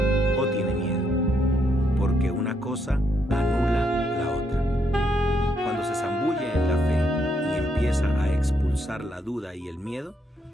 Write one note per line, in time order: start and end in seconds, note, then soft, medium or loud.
0.00 0.31 G#1 loud
0.00 2.85 G#2 medium
0.00 2.85 F#3 medium
0.00 3.26 F#3 medium
0.00 1.23 G#3 medium
0.00 2.86 C4 medium
0.00 3.26 C4 medium
0.00 2.86 G#4 medium
0.00 0.87 C5 loud
0.68 0.76 C2 soft
1.09 1.16 C2 soft
1.27 2.26 C2 medium
1.27 3.28 A#3 medium
2.90 3.22 G#1 medium
3.29 3.81 A#1 loud
3.29 6.50 A#2 medium
3.29 6.50 A#3 medium
3.29 6.51 C#4 medium
3.29 4.48 F4 loud
3.29 6.51 G#4 medium
3.93 4.00 F1 soft
4.33 4.41 F1 soft
4.52 5.51 F1 medium
4.94 5.51 G#4 loud
5.56 5.76 F#4 medium
5.75 6.39 F4 medium
6.37 8.80 D#4 medium
6.53 7.05 D#2 medium
6.53 9.14 D#3 medium
6.53 9.14 A#3 medium
6.53 9.14 C#4 medium
6.53 9.14 F#4 medium
7.17 7.24 C#2 soft
7.57 7.65 C#2 soft
7.76 8.75 C#2 medium